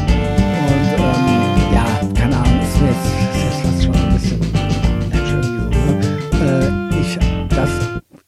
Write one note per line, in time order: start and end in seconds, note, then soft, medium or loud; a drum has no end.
0.07 0.33 G1 medium
0.07 0.99 D3 medium
0.07 1.00 D3 medium
0.07 0.26 F3 medium
0.07 0.34 F3 medium
0.07 0.26 A#3 medium
0.07 0.26 D4 medium
0.07 1.00 D4 loud
0.07 0.26 A4 medium
0.07 kick loud
0.07 closed hi-hat medium
0.07 claves medium
0.07 shekere medium
0.24 closed hi-hat soft
0.37 0.51 G2 medium
0.37 0.51 G3 medium
0.37 0.56 A#3 medium
0.37 0.56 D4 medium
0.37 0.57 A4 medium
0.37 muted clean electric guitar stroke medium
0.37 kick medium
0.37 closed hi-hat medium
0.37 high conga loud
0.37 shekere medium
0.53 0.65 F3 medium
0.53 snare soft
0.53 closed hi-hat soft
0.53 claves medium
0.53 shekere soft
0.67 0.81 G1 loud
0.67 0.93 C3 medium
0.67 closed hi-hat medium
0.67 high conga soft
0.67 shekere medium
0.82 high conga medium
0.82 shekere medium
0.97 1.11 G1 medium
0.97 1.11 D3 medium
0.97 1.15 F3 medium
0.97 1.86 F3 medium
0.97 1.87 F3 loud
0.97 1.16 A#3 medium
0.97 1.16 D4 medium
0.97 1.87 F4 loud
0.97 1.16 A4 medium
0.97 closed hi-hat medium
0.97 high conga medium
0.97 low conga medium
0.97 claves medium
0.97 shekere soft
1.12 1.38 D3 medium
1.12 closed hi-hat soft
1.12 shekere medium
1.27 1.90 G2 loud
1.27 1.45 F3 medium
1.27 1.45 A#3 medium
1.27 1.46 D4 medium
1.27 1.46 A4 medium
1.27 snare soft
1.27 closed hi-hat medium
1.27 shekere medium
1.41 1.54 C3 medium
1.41 closed hi-hat soft
1.41 claves medium
1.56 1.83 D3 medium
1.56 1.74 F3 medium
1.56 1.75 A#3 medium
1.56 1.75 D4 medium
1.56 1.75 A4 medium
1.56 kick medium
1.56 snare medium
1.56 closed hi-hat medium
1.56 high conga loud
1.71 kick medium
1.71 high conga medium
1.71 shekere soft
1.86 2.00 D3 medium
1.86 2.02 D3 medium
1.86 2.01 D4 medium
1.86 snare soft
1.86 closed hi-hat medium
1.86 claves medium
1.86 shekere medium
2.01 2.13 G2 medium
2.01 closed hi-hat soft
2.01 high conga medium
2.15 4.20 C3 medium
2.15 4.21 C3 medium
2.15 2.34 F3 medium
2.15 2.34 A#3 medium
2.15 4.21 C4 medium
2.15 2.34 D4 medium
2.15 2.35 A4 medium
2.15 muted fingered electric bass stroke soft
2.15 kick medium
2.15 closed hi-hat medium
2.15 low conga medium
2.15 shekere soft
2.31 2.43 G1 medium
2.31 2.44 D3 medium
2.31 snare soft
2.31 closed hi-hat soft
2.31 low conga medium
2.31 shekere medium
2.43 2.71 F1 medium
2.43 2.63 D#3 medium
2.43 2.72 F3 medium
2.43 2.63 A3 medium
2.43 2.63 D4 medium
2.43 2.64 G4 medium
2.43 kick medium
2.43 snare soft
2.43 closed hi-hat medium
2.43 claves medium
2.43 shekere medium
2.61 snare soft
2.61 closed hi-hat soft
2.74 2.89 F2 medium
2.74 2.93 D#3 medium
2.74 2.89 G3 medium
2.74 2.93 A3 medium
2.74 2.93 D4 medium
2.74 2.94 G4 medium
2.74 kick medium
2.74 snare soft
2.74 closed hi-hat medium
2.74 high conga medium
2.74 shekere medium
2.90 3.03 F3 medium
2.90 snare soft
2.90 closed hi-hat soft
2.90 claves medium
2.90 shekere soft
3.04 3.18 F1 medium
3.04 3.30 C3 medium
3.04 closed hi-hat medium
3.04 high conga soft
3.04 shekere medium
3.19 closed hi-hat soft
3.19 high conga medium
3.19 shekere medium
3.34 3.48 F1 medium
3.34 3.48 D3 medium
3.34 3.53 D#3 medium
3.34 3.53 D4 medium
3.34 3.54 G4 medium
3.34 muted clean electric guitar stroke medium
3.34 open hi-hat medium
3.34 high conga medium
3.34 low conga medium
3.34 claves medium
3.34 shekere soft
3.50 3.76 D3 medium
3.50 closed hi-hat soft
3.50 shekere medium
3.64 4.14 F2 loud
3.64 snare soft
3.64 closed hi-hat medium
3.64 shekere medium
3.80 3.92 C3 medium
3.80 kick medium
3.80 closed hi-hat soft
3.80 claves medium
3.93 4.20 D3 medium
3.93 4.12 D#3 medium
3.93 4.12 A3 medium
3.93 4.13 D4 medium
3.93 4.13 G4 medium
3.93 kick medium
3.93 snare medium
3.93 closed hi-hat medium
3.93 high conga loud
4.08 kick medium
4.08 snare soft
4.08 closed hi-hat soft
4.08 high conga medium
4.08 shekere soft
4.22 4.50 A1 medium
4.22 snare medium
4.22 high conga medium
4.22 claves medium
4.22 shekere medium
4.41 snare medium
4.53 4.80 G1 medium
4.53 4.69 D#3 medium
4.53 4.70 A3 medium
4.53 4.69 D4 medium
4.53 4.68 G4 medium
4.53 snare medium
4.53 shekere soft
4.68 4.81 D3 medium
4.68 4.82 A3 soft
4.68 4.81 D4 soft
4.68 4.83 G4 medium
4.68 snare medium
4.68 low conga medium
4.68 shekere medium
4.82 5.09 G1 medium
4.82 5.09 F3 medium
4.82 5.01 F3 medium
4.82 5.01 A#3 medium
4.82 5.01 D4 medium
4.82 muted clean electric guitar stroke medium
4.82 kick medium
4.82 closed hi-hat medium
4.82 claves medium
4.82 shekere medium
5.00 snare soft
5.13 5.39 D3 medium
5.13 5.31 F3 medium
5.13 5.32 A#3 medium
5.13 5.32 D4 medium
5.13 5.69 F4 medium
5.13 5.32 A4 medium
5.13 muted fingered electric bass stroke soft
5.13 kick medium
5.13 snare medium
5.13 closed hi-hat medium
5.13 shekere soft
5.29 5.40 G1 medium
5.29 closed hi-hat medium
5.29 claves medium
5.43 closed hi-hat medium
5.43 shekere medium
5.59 5.83 A#1 medium
5.71 5.86 D3 medium
5.71 5.90 F3 medium
5.71 5.90 A#3 medium
5.71 5.91 D4 medium
5.71 6.04 G4 medium
5.71 5.91 A4 medium
5.71 kick medium
5.71 open hi-hat medium
5.71 claves medium
5.71 shekere soft
5.87 6.13 G2 medium
5.87 6.00 F3 medium
5.87 closed hi-hat medium
6.01 6.28 D3 medium
6.01 6.32 A4 medium
6.01 closed hi-hat medium
6.01 shekere medium
6.18 snare soft
6.18 claves medium
6.32 6.45 G2 medium
6.32 6.50 F3 medium
6.32 6.51 A#3 medium
6.32 6.51 D4 medium
6.32 7.17 F4 medium
6.32 6.51 A4 medium
6.32 kick medium
6.32 snare medium
6.32 closed hi-hat medium
6.32 shekere soft
6.47 6.60 F3 medium
6.47 closed hi-hat medium
6.60 6.75 F1 medium
6.60 6.87 G3 medium
6.60 closed hi-hat medium
6.60 claves medium
6.60 shekere medium
6.90 7.04 G1 loud
6.90 7.04 F3 medium
6.90 7.10 F3 medium
6.90 7.10 D4 medium
6.90 7.10 A4 medium
6.90 closed hi-hat medium
6.90 shekere soft
7.06 7.19 F3 medium
7.06 muted fingered electric bass stroke soft
7.06 closed hi-hat medium
7.20 7.46 F1 medium
7.20 7.46 F3 medium
7.20 7.39 G3 medium
7.20 7.39 D4 medium
7.20 7.39 D#4 medium
7.20 7.39 A4 medium
7.20 kick medium
7.20 closed hi-hat medium
7.20 claves medium
7.20 shekere medium
7.50 7.76 D3 medium
7.50 7.66 G3 soft
7.50 7.66 D4 medium
7.50 7.66 D#4 medium
7.50 8.01 F4 medium
7.50 7.66 A4 medium
7.50 kick medium
7.50 snare medium
7.50 closed hi-hat soft
7.50 shekere soft
7.66 7.78 F1 medium
7.66 7.84 D4 soft
7.66 7.84 D#4 soft
7.66 7.84 A4 soft
7.66 snare soft
7.66 claves medium
7.80 snare soft
7.80 closed hi-hat medium
7.80 shekere medium
7.95 8.01 A1 medium